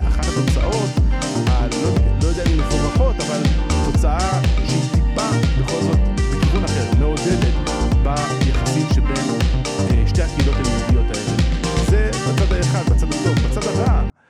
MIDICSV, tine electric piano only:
0, 0, Header, 1, 2, 480
1, 0, Start_track
1, 0, Key_signature, -3, "minor"
1, 0, Tempo, 495868
1, 1900, Time_signature, 4, 2, 24, 8
1, 13648, End_track
2, 0, Start_track
2, 0, Title_t, "Tine electric piano"
2, 0, Program_c, 0, 4
2, 696, Note_on_c, 0, 48, 75
2, 699, Note_on_c, 0, 51, 70
2, 700, Note_on_c, 0, 55, 68
2, 702, Note_on_c, 0, 58, 69
2, 704, Note_on_c, 0, 62, 86
2, 805, Note_off_c, 0, 48, 0
2, 806, Note_off_c, 0, 51, 0
2, 807, Note_off_c, 0, 55, 0
2, 808, Note_off_c, 0, 58, 0
2, 809, Note_off_c, 0, 62, 0
2, 933, Note_on_c, 0, 48, 81
2, 935, Note_on_c, 0, 51, 72
2, 937, Note_on_c, 0, 55, 75
2, 940, Note_on_c, 0, 58, 70
2, 941, Note_on_c, 0, 62, 85
2, 1150, Note_off_c, 0, 48, 0
2, 1151, Note_off_c, 0, 51, 0
2, 1152, Note_off_c, 0, 55, 0
2, 1153, Note_off_c, 0, 58, 0
2, 1154, Note_off_c, 0, 62, 0
2, 1173, Note_on_c, 0, 48, 76
2, 1175, Note_on_c, 0, 51, 66
2, 1177, Note_on_c, 0, 55, 72
2, 1180, Note_on_c, 0, 58, 69
2, 1182, Note_on_c, 0, 62, 84
2, 1342, Note_off_c, 0, 48, 0
2, 1343, Note_off_c, 0, 51, 0
2, 1344, Note_off_c, 0, 55, 0
2, 1346, Note_off_c, 0, 58, 0
2, 1347, Note_off_c, 0, 62, 0
2, 1656, Note_on_c, 0, 48, 102
2, 1658, Note_on_c, 0, 51, 95
2, 1660, Note_on_c, 0, 55, 94
2, 1662, Note_on_c, 0, 58, 92
2, 1664, Note_on_c, 0, 62, 112
2, 1871, Note_off_c, 0, 48, 0
2, 1872, Note_off_c, 0, 51, 0
2, 1873, Note_off_c, 0, 55, 0
2, 1874, Note_off_c, 0, 58, 0
2, 1875, Note_off_c, 0, 62, 0
2, 1893, Note_on_c, 0, 50, 82
2, 1897, Note_on_c, 0, 53, 75
2, 1898, Note_on_c, 0, 55, 72
2, 1899, Note_on_c, 0, 58, 75
2, 1901, Note_on_c, 0, 62, 88
2, 2062, Note_off_c, 0, 50, 0
2, 2064, Note_off_c, 0, 53, 0
2, 2065, Note_off_c, 0, 55, 0
2, 2065, Note_off_c, 0, 58, 0
2, 2066, Note_off_c, 0, 62, 0
2, 2612, Note_on_c, 0, 50, 77
2, 2614, Note_on_c, 0, 53, 72
2, 2616, Note_on_c, 0, 55, 73
2, 2620, Note_on_c, 0, 58, 73
2, 2622, Note_on_c, 0, 62, 90
2, 2723, Note_off_c, 0, 50, 0
2, 2724, Note_off_c, 0, 53, 0
2, 2725, Note_off_c, 0, 55, 0
2, 2727, Note_off_c, 0, 58, 0
2, 2728, Note_off_c, 0, 62, 0
2, 2856, Note_on_c, 0, 51, 84
2, 2856, Note_on_c, 0, 53, 76
2, 2860, Note_on_c, 0, 55, 73
2, 2861, Note_on_c, 0, 58, 77
2, 2864, Note_on_c, 0, 62, 88
2, 2965, Note_off_c, 0, 51, 0
2, 2965, Note_off_c, 0, 53, 0
2, 2967, Note_off_c, 0, 55, 0
2, 2967, Note_off_c, 0, 58, 0
2, 2969, Note_off_c, 0, 62, 0
2, 3095, Note_on_c, 0, 51, 80
2, 3096, Note_on_c, 0, 53, 74
2, 3099, Note_on_c, 0, 55, 74
2, 3100, Note_on_c, 0, 58, 73
2, 3102, Note_on_c, 0, 62, 89
2, 3435, Note_off_c, 0, 51, 0
2, 3435, Note_off_c, 0, 53, 0
2, 3437, Note_off_c, 0, 55, 0
2, 3437, Note_off_c, 0, 58, 0
2, 3438, Note_off_c, 0, 62, 0
2, 3464, Note_on_c, 0, 51, 90
2, 3465, Note_on_c, 0, 53, 84
2, 3466, Note_on_c, 0, 55, 85
2, 3469, Note_on_c, 0, 58, 80
2, 3469, Note_on_c, 0, 62, 97
2, 3551, Note_off_c, 0, 51, 0
2, 3552, Note_off_c, 0, 53, 0
2, 3552, Note_off_c, 0, 55, 0
2, 3554, Note_off_c, 0, 58, 0
2, 3554, Note_off_c, 0, 62, 0
2, 3576, Note_on_c, 0, 51, 91
2, 3578, Note_on_c, 0, 53, 81
2, 3579, Note_on_c, 0, 55, 83
2, 3581, Note_on_c, 0, 58, 82
2, 3584, Note_on_c, 0, 62, 104
2, 3743, Note_off_c, 0, 51, 0
2, 3744, Note_off_c, 0, 53, 0
2, 3745, Note_off_c, 0, 55, 0
2, 3746, Note_off_c, 0, 58, 0
2, 3747, Note_off_c, 0, 62, 0
2, 3816, Note_on_c, 0, 48, 85
2, 3816, Note_on_c, 0, 51, 74
2, 3819, Note_on_c, 0, 58, 78
2, 3820, Note_on_c, 0, 55, 78
2, 3823, Note_on_c, 0, 62, 93
2, 3925, Note_off_c, 0, 48, 0
2, 3925, Note_off_c, 0, 51, 0
2, 3926, Note_off_c, 0, 58, 0
2, 3927, Note_off_c, 0, 55, 0
2, 3928, Note_off_c, 0, 62, 0
2, 4537, Note_on_c, 0, 48, 72
2, 4539, Note_on_c, 0, 51, 71
2, 4540, Note_on_c, 0, 55, 71
2, 4543, Note_on_c, 0, 58, 66
2, 4543, Note_on_c, 0, 62, 82
2, 4645, Note_off_c, 0, 48, 0
2, 4646, Note_off_c, 0, 51, 0
2, 4647, Note_off_c, 0, 55, 0
2, 4648, Note_off_c, 0, 58, 0
2, 4649, Note_off_c, 0, 62, 0
2, 4773, Note_on_c, 0, 48, 80
2, 4774, Note_on_c, 0, 51, 75
2, 4777, Note_on_c, 0, 55, 72
2, 4778, Note_on_c, 0, 58, 75
2, 4780, Note_on_c, 0, 62, 89
2, 4990, Note_off_c, 0, 48, 0
2, 4990, Note_off_c, 0, 51, 0
2, 4992, Note_off_c, 0, 55, 0
2, 4992, Note_off_c, 0, 58, 0
2, 4993, Note_off_c, 0, 62, 0
2, 5015, Note_on_c, 0, 48, 76
2, 5017, Note_on_c, 0, 51, 70
2, 5019, Note_on_c, 0, 55, 72
2, 5021, Note_on_c, 0, 58, 72
2, 5021, Note_on_c, 0, 62, 84
2, 5183, Note_off_c, 0, 48, 0
2, 5184, Note_off_c, 0, 51, 0
2, 5185, Note_off_c, 0, 55, 0
2, 5186, Note_off_c, 0, 58, 0
2, 5186, Note_off_c, 0, 62, 0
2, 5496, Note_on_c, 0, 48, 106
2, 5496, Note_on_c, 0, 51, 93
2, 5498, Note_on_c, 0, 55, 91
2, 5501, Note_on_c, 0, 58, 92
2, 5502, Note_on_c, 0, 62, 108
2, 5711, Note_off_c, 0, 48, 0
2, 5712, Note_off_c, 0, 51, 0
2, 5713, Note_off_c, 0, 55, 0
2, 5714, Note_off_c, 0, 58, 0
2, 5714, Note_off_c, 0, 62, 0
2, 5732, Note_on_c, 0, 50, 85
2, 5735, Note_on_c, 0, 53, 76
2, 5736, Note_on_c, 0, 55, 71
2, 5738, Note_on_c, 0, 58, 73
2, 5739, Note_on_c, 0, 62, 89
2, 5902, Note_off_c, 0, 50, 0
2, 5903, Note_off_c, 0, 53, 0
2, 5904, Note_off_c, 0, 55, 0
2, 5905, Note_off_c, 0, 58, 0
2, 5905, Note_off_c, 0, 62, 0
2, 6455, Note_on_c, 0, 50, 77
2, 6456, Note_on_c, 0, 53, 73
2, 6459, Note_on_c, 0, 55, 72
2, 6461, Note_on_c, 0, 58, 73
2, 6463, Note_on_c, 0, 62, 86
2, 6564, Note_off_c, 0, 50, 0
2, 6565, Note_off_c, 0, 53, 0
2, 6566, Note_off_c, 0, 55, 0
2, 6567, Note_off_c, 0, 58, 0
2, 6568, Note_off_c, 0, 62, 0
2, 6698, Note_on_c, 0, 51, 83
2, 6699, Note_on_c, 0, 53, 78
2, 6702, Note_on_c, 0, 55, 76
2, 6704, Note_on_c, 0, 58, 76
2, 6704, Note_on_c, 0, 62, 91
2, 6806, Note_off_c, 0, 51, 0
2, 6806, Note_off_c, 0, 53, 0
2, 6808, Note_off_c, 0, 55, 0
2, 6809, Note_off_c, 0, 58, 0
2, 6809, Note_off_c, 0, 62, 0
2, 6938, Note_on_c, 0, 51, 82
2, 6942, Note_on_c, 0, 53, 76
2, 6943, Note_on_c, 0, 55, 74
2, 6943, Note_on_c, 0, 58, 74
2, 6947, Note_on_c, 0, 62, 88
2, 7276, Note_off_c, 0, 51, 0
2, 7279, Note_off_c, 0, 53, 0
2, 7279, Note_off_c, 0, 55, 0
2, 7279, Note_off_c, 0, 58, 0
2, 7281, Note_off_c, 0, 62, 0
2, 7306, Note_on_c, 0, 51, 93
2, 7308, Note_on_c, 0, 53, 87
2, 7311, Note_on_c, 0, 55, 85
2, 7311, Note_on_c, 0, 58, 80
2, 7313, Note_on_c, 0, 62, 98
2, 7392, Note_off_c, 0, 51, 0
2, 7393, Note_off_c, 0, 53, 0
2, 7395, Note_off_c, 0, 55, 0
2, 7395, Note_off_c, 0, 58, 0
2, 7396, Note_off_c, 0, 62, 0
2, 7416, Note_on_c, 0, 51, 94
2, 7418, Note_on_c, 0, 53, 82
2, 7420, Note_on_c, 0, 55, 89
2, 7423, Note_on_c, 0, 58, 82
2, 7425, Note_on_c, 0, 62, 101
2, 7584, Note_off_c, 0, 51, 0
2, 7585, Note_off_c, 0, 53, 0
2, 7585, Note_off_c, 0, 55, 0
2, 7587, Note_off_c, 0, 58, 0
2, 7588, Note_off_c, 0, 62, 0
2, 7656, Note_on_c, 0, 48, 89
2, 7659, Note_on_c, 0, 51, 80
2, 7661, Note_on_c, 0, 55, 76
2, 7661, Note_on_c, 0, 58, 78
2, 7664, Note_on_c, 0, 62, 93
2, 7765, Note_off_c, 0, 48, 0
2, 7766, Note_off_c, 0, 51, 0
2, 7767, Note_off_c, 0, 55, 0
2, 7767, Note_off_c, 0, 58, 0
2, 7769, Note_off_c, 0, 62, 0
2, 8378, Note_on_c, 0, 48, 77
2, 8380, Note_on_c, 0, 51, 69
2, 8381, Note_on_c, 0, 55, 67
2, 8385, Note_on_c, 0, 58, 68
2, 8386, Note_on_c, 0, 62, 86
2, 8486, Note_off_c, 0, 48, 0
2, 8487, Note_off_c, 0, 51, 0
2, 8487, Note_off_c, 0, 55, 0
2, 8489, Note_off_c, 0, 58, 0
2, 8490, Note_off_c, 0, 62, 0
2, 8615, Note_on_c, 0, 48, 82
2, 8617, Note_on_c, 0, 51, 74
2, 8618, Note_on_c, 0, 55, 73
2, 8621, Note_on_c, 0, 58, 74
2, 8622, Note_on_c, 0, 62, 91
2, 8831, Note_off_c, 0, 48, 0
2, 8832, Note_off_c, 0, 51, 0
2, 8832, Note_off_c, 0, 55, 0
2, 8834, Note_off_c, 0, 58, 0
2, 8834, Note_off_c, 0, 62, 0
2, 8858, Note_on_c, 0, 48, 75
2, 8860, Note_on_c, 0, 51, 68
2, 8861, Note_on_c, 0, 55, 70
2, 8863, Note_on_c, 0, 58, 68
2, 8865, Note_on_c, 0, 62, 81
2, 9024, Note_off_c, 0, 48, 0
2, 9025, Note_off_c, 0, 51, 0
2, 9026, Note_off_c, 0, 55, 0
2, 9027, Note_off_c, 0, 58, 0
2, 9028, Note_off_c, 0, 62, 0
2, 9338, Note_on_c, 0, 48, 102
2, 9342, Note_on_c, 0, 51, 93
2, 9342, Note_on_c, 0, 55, 93
2, 9346, Note_on_c, 0, 58, 98
2, 9346, Note_on_c, 0, 62, 115
2, 9552, Note_off_c, 0, 48, 0
2, 9554, Note_off_c, 0, 51, 0
2, 9554, Note_off_c, 0, 55, 0
2, 9556, Note_off_c, 0, 58, 0
2, 9557, Note_off_c, 0, 62, 0
2, 10295, Note_on_c, 0, 50, 80
2, 10297, Note_on_c, 0, 53, 75
2, 10301, Note_on_c, 0, 55, 72
2, 10303, Note_on_c, 0, 58, 73
2, 10304, Note_on_c, 0, 62, 91
2, 10404, Note_off_c, 0, 50, 0
2, 10406, Note_off_c, 0, 53, 0
2, 10407, Note_off_c, 0, 55, 0
2, 10408, Note_off_c, 0, 58, 0
2, 10409, Note_off_c, 0, 62, 0
2, 10535, Note_on_c, 0, 51, 79
2, 10537, Note_on_c, 0, 53, 78
2, 10539, Note_on_c, 0, 55, 77
2, 10540, Note_on_c, 0, 58, 75
2, 10543, Note_on_c, 0, 62, 93
2, 10645, Note_off_c, 0, 51, 0
2, 10645, Note_off_c, 0, 53, 0
2, 10646, Note_off_c, 0, 55, 0
2, 10647, Note_off_c, 0, 58, 0
2, 10648, Note_off_c, 0, 62, 0
2, 10901, Note_on_c, 0, 51, 77
2, 10905, Note_on_c, 0, 53, 70
2, 10905, Note_on_c, 0, 55, 68
2, 10906, Note_on_c, 0, 58, 68
2, 10909, Note_on_c, 0, 60, 83
2, 11230, Note_off_c, 0, 51, 0
2, 11232, Note_off_c, 0, 53, 0
2, 11232, Note_off_c, 0, 55, 0
2, 11233, Note_off_c, 0, 58, 0
2, 11234, Note_off_c, 0, 60, 0
2, 11256, Note_on_c, 0, 51, 97
2, 11258, Note_on_c, 0, 53, 93
2, 11259, Note_on_c, 0, 55, 89
2, 11261, Note_on_c, 0, 58, 91
2, 11263, Note_on_c, 0, 65, 110
2, 11423, Note_off_c, 0, 51, 0
2, 11424, Note_off_c, 0, 53, 0
2, 11425, Note_off_c, 0, 55, 0
2, 11426, Note_off_c, 0, 58, 0
2, 11427, Note_off_c, 0, 65, 0
2, 11495, Note_on_c, 0, 48, 84
2, 11496, Note_on_c, 0, 51, 78
2, 11497, Note_on_c, 0, 55, 76
2, 11500, Note_on_c, 0, 58, 76
2, 11503, Note_on_c, 0, 62, 96
2, 11604, Note_off_c, 0, 48, 0
2, 11605, Note_off_c, 0, 51, 0
2, 11605, Note_off_c, 0, 55, 0
2, 11607, Note_off_c, 0, 58, 0
2, 11608, Note_off_c, 0, 62, 0
2, 12212, Note_on_c, 0, 48, 74
2, 12212, Note_on_c, 0, 51, 70
2, 12216, Note_on_c, 0, 55, 72
2, 12217, Note_on_c, 0, 58, 71
2, 12219, Note_on_c, 0, 62, 83
2, 12323, Note_off_c, 0, 48, 0
2, 12323, Note_off_c, 0, 51, 0
2, 12325, Note_off_c, 0, 55, 0
2, 12325, Note_off_c, 0, 58, 0
2, 12326, Note_off_c, 0, 62, 0
2, 12449, Note_on_c, 0, 48, 81
2, 12452, Note_on_c, 0, 51, 75
2, 12453, Note_on_c, 0, 55, 74
2, 12455, Note_on_c, 0, 58, 74
2, 12458, Note_on_c, 0, 62, 90
2, 12668, Note_off_c, 0, 48, 0
2, 12669, Note_off_c, 0, 51, 0
2, 12670, Note_off_c, 0, 55, 0
2, 12671, Note_off_c, 0, 58, 0
2, 12672, Note_off_c, 0, 62, 0
2, 12691, Note_on_c, 0, 48, 73
2, 12693, Note_on_c, 0, 51, 70
2, 12695, Note_on_c, 0, 55, 71
2, 12698, Note_on_c, 0, 58, 70
2, 12698, Note_on_c, 0, 62, 82
2, 12861, Note_off_c, 0, 48, 0
2, 12862, Note_off_c, 0, 51, 0
2, 12863, Note_off_c, 0, 55, 0
2, 12865, Note_off_c, 0, 58, 0
2, 12865, Note_off_c, 0, 62, 0
2, 13176, Note_on_c, 0, 48, 103
2, 13177, Note_on_c, 0, 51, 91
2, 13178, Note_on_c, 0, 55, 94
2, 13180, Note_on_c, 0, 58, 89
2, 13183, Note_on_c, 0, 62, 118
2, 13391, Note_off_c, 0, 48, 0
2, 13392, Note_off_c, 0, 51, 0
2, 13392, Note_off_c, 0, 55, 0
2, 13394, Note_off_c, 0, 58, 0
2, 13395, Note_off_c, 0, 62, 0
2, 13419, Note_on_c, 0, 53, 74
2, 13420, Note_on_c, 0, 55, 76
2, 13422, Note_on_c, 0, 58, 75
2, 13424, Note_on_c, 0, 62, 88
2, 13585, Note_off_c, 0, 53, 0
2, 13585, Note_off_c, 0, 55, 0
2, 13587, Note_off_c, 0, 58, 0
2, 13588, Note_off_c, 0, 62, 0
2, 13648, End_track
0, 0, End_of_file